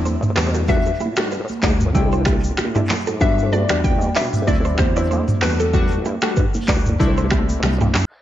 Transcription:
Already playing: tine electric piano E2, synth keys F#3 C4 D4 E4, synth pluck A5
0.05 clean electric guitar A4 C5, high conga, shaker
0.23 mid tom, high conga, shaker
0.36 tine electric piano E2, synth keys G3 A3 D4 F#4, clean electric guitar G4 B4, finger snap, cross-stick, clap, open hi-hat, high conga, low conga, shaker
0.54 clean electric guitar F#4 A4, shaker
0.68 synth keys G3 A3 D4 F#4, clean electric guitar G4 B4, synth pluck E5, kick, low conga, shaker
0.86 shaker
1.00 clean electric guitar E4 G4, high conga, shaker
1.16 synth keys G3 A3 D4 F#4, clean electric guitar F#4 A4, finger snap, cross-stick, shaker
1.31 clean electric guitar G4 B4, shaker
1.48 high conga, shaker
1.62 tine electric piano D2, synth keys G3 A3 D4 F#4, clean electric guitar B4 D5, kick, clap, open hi-hat, shaker
1.80 mid tom, high conga, shaker
1.94 tine electric piano C2, synth keys A3 C4 D4 E4, synth pluck G5, kick, low conga, shaker
2.12 clean electric guitar A4 C5, shaker
2.25 clean electric guitar E4 G4, finger snap, kick, cross-stick, high conga, shaker
2.44 shaker
2.57 finger snap, cross-stick, high conga, shaker
2.75 synth keys A3 C4 D4 E4, clean electric guitar E4 G4, mid tom, high conga, shaker
2.89 clap, open hi-hat, high conga, low conga, shaker
3.07 clean electric guitar F#4 A4, shaker
3.20 tine electric piano G2, synth keys G3 B3 D4 F#4, synth pluck E5, kick, low conga, shaker
3.38 shaker
3.53 clean electric guitar F#4 A4, synth pluck D5, high conga, shaker
3.69 tine electric piano E2, synth keys G3 B3 D4 F#4, clean electric guitar G4 B4, finger snap, cross-stick, shaker
3.84 synth pluck G5, kick, shaker
4.01 high conga, shaker
4.15 synth keys G3 B3 D4 F#4, clean electric guitar B4 D5, synth pluck E5, clap, open hi-hat, shaker
4.33 mid tom, high conga, shaker
4.47 tine electric piano D2, synth keys F#3 C4 D4 E4, synth pluck D5, kick, low conga, shaker
4.65 clean electric guitar A4 C5, shaker
4.78 tine electric piano E2, synth pluck C5, finger snap, kick, cross-stick, high conga, shaker
4.96 synth keys F#3 C4 D4 E4, clean electric guitar B4 D5, shaker
5.11 clean electric guitar A4 C5, high conga, shaker
5.28 mid tom, high conga, shaker
5.41 tine electric piano E2, synth keys G3 A3 D4 F#4, clean electric guitar G4 B4, synth pluck B4, finger snap, cross-stick, clap, open hi-hat, high conga, low conga, shaker
5.60 clean electric guitar F#4 A4, synth pluck A4, shaker
5.73 synth keys G3 A3 D4 F#4, clean electric guitar G4 B4, kick, low conga, shaker
5.91 shaker
6.05 clean electric guitar E4 G4, high conga, shaker
6.21 synth keys G3 A3 D4 F#4, clean electric guitar F#4 A4, finger snap, cross-stick, shaker
6.36 clean electric guitar G4 B4, kick, mid tom, shaker
6.54 high conga, shaker
6.68 tine electric piano D2, synth keys G3 A3 D4 F#4, clean electric guitar B4 D5, kick, clap, open hi-hat, shaker
6.86 mid tom, high conga, shaker
6.99 tine electric piano C2, synth keys A3 C4 D4 E4, kick, low conga, shaker
7.17 clean electric guitar A4 C5, shaker
7.31 clean electric guitar E4 G4, finger snap, kick, cross-stick, high conga, shaker
7.49 shaker
7.63 tine electric piano C2, finger snap, cross-stick, high conga, low conga, shaker
7.81 clean electric guitar E4 G4, mid tom, high conga, shaker
7.94 tine electric piano F#2, finger snap, cross-stick, clap, open hi-hat, high conga, low conga, shaker

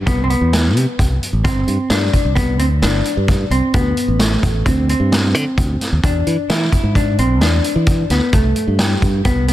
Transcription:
0.06 fingered electric bass C2, hollow-body jazz guitar B3, kick, closed hi-hat
0.24 hollow-body jazz guitar C4
0.30 hollow-body jazz guitar B3, closed hi-hat
0.41 fingered electric bass E2
0.53 snare, closed hi-hat
0.76 fingered electric bass C3, closed hi-hat
0.99 fingered electric bass C2, kick, closed hi-hat
1.23 closed hi-hat
1.33 fingered electric bass A1
1.44 hollow-body jazz guitar C4, kick, closed hi-hat
1.68 fingered electric bass G2, closed hi-hat
1.90 fingered electric bass G2, hollow-body jazz guitar D4, snare, closed hi-hat
2.13 kick, closed hi-hat
2.25 fingered electric bass C2
2.35 hollow-body jazz guitar B3, kick, closed hi-hat
2.59 fingered electric bass D2, hollow-body jazz guitar C4, closed hi-hat
2.82 fingered electric bass G1, hollow-body jazz guitar D4, snare, closed hi-hat
3.05 closed hi-hat
3.17 fingered electric bass G2
3.28 kick, snare, closed hi-hat
3.50 fingered electric bass C2, hollow-body jazz guitar C4, closed hi-hat
3.74 fingered electric bass D2, hollow-body jazz guitar B3, kick, closed hi-hat
3.97 closed hi-hat
4.08 fingered electric bass A1
4.20 hollow-body jazz guitar A3, snare, closed hi-hat
4.43 fingered electric bass A1, kick, closed hi-hat
4.66 fingered electric bass D2, hollow-body jazz guitar C4, kick, closed hi-hat
4.89 hollow-body jazz guitar C4, closed hi-hat
5.00 fingered electric bass G2
5.12 snare, closed hi-hat
5.35 fingered electric bass D3, closed hi-hat
5.57 fingered electric bass D2, kick, closed hi-hat
5.81 snare, closed hi-hat
5.92 fingered electric bass D#2
6.03 fingered electric bass E2, hollow-body jazz guitar D4, kick, closed hi-hat
6.27 fingered electric bass E3, closed hi-hat
6.50 fingered electric bass E3, hollow-body jazz guitar E4, snare, closed hi-hat
6.72 kick, closed hi-hat
6.83 fingered electric bass G#2
6.95 hollow-body jazz guitar D4, kick, closed hi-hat
7.18 fingered electric bass B1, hollow-body jazz guitar C4, closed hi-hat
7.41 fingered electric bass E2, hollow-body jazz guitar D4, snare, closed hi-hat
7.64 closed hi-hat
7.76 fingered electric bass E3
7.86 kick, closed hi-hat
8.10 fingered electric bass D2, hollow-body jazz guitar B3, snare, closed hi-hat
8.33 fingered electric bass C2, hollow-body jazz guitar A3, kick, closed hi-hat
8.56 closed hi-hat
8.68 fingered electric bass G2
8.79 hollow-body jazz guitar G3, snare, closed hi-hat
9.02 fingered electric bass G2, kick, closed hi-hat
9.25 fingered electric bass C2, hollow-body jazz guitar B3, kick, closed hi-hat
9.48 hollow-body jazz guitar B3, closed hi-hat

